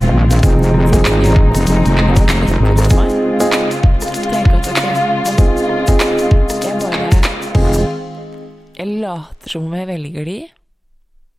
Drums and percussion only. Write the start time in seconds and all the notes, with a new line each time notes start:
0.01 shaker
0.31 closed hi-hat, shaker
0.33 closed hi-hat
0.39 closed hi-hat
0.43 kick, closed hi-hat, shaker
0.63 shaker
0.74 cross-stick
0.93 kick, closed hi-hat, shaker
1.05 clap, closed hi-hat, shaker
1.24 closed hi-hat, shaker
1.26 closed hi-hat
1.32 closed hi-hat
1.34 kick, closed hi-hat
1.55 cross-stick, closed hi-hat, shaker
1.67 closed hi-hat, shaker
1.86 closed hi-hat, shaker
1.98 clap
2.16 kick, closed hi-hat, shaker
2.29 clap, closed hi-hat, shaker
2.47 shaker
2.77 cross-stick, shaker
2.85 closed hi-hat
2.90 kick, closed hi-hat, shaker
3.09 shaker
3.40 closed hi-hat, shaker
3.52 clap, closed hi-hat, shaker
3.71 closed hi-hat, shaker
3.83 kick
4.01 cross-stick, closed hi-hat, shaker
4.08 closed hi-hat
4.14 closed hi-hat, shaker
4.23 closed hi-hat
4.33 closed hi-hat, shaker
4.45 kick
4.64 closed hi-hat, shaker
4.76 clap, closed hi-hat, shaker
4.95 shaker
5.26 closed hi-hat, shaker
5.38 kick, closed hi-hat, shaker
5.57 shaker
5.69 cross-stick
5.87 kick, closed hi-hat, shaker
6.00 clap, closed hi-hat, shaker
6.18 closed hi-hat, shaker
6.31 kick
6.49 cross-stick, closed hi-hat, shaker
6.62 closed hi-hat, shaker
6.80 closed hi-hat, shaker
6.93 clap
7.12 kick, closed hi-hat, shaker
7.23 clap, closed hi-hat, shaker
7.42 shaker
7.55 kick, crash
7.73 shaker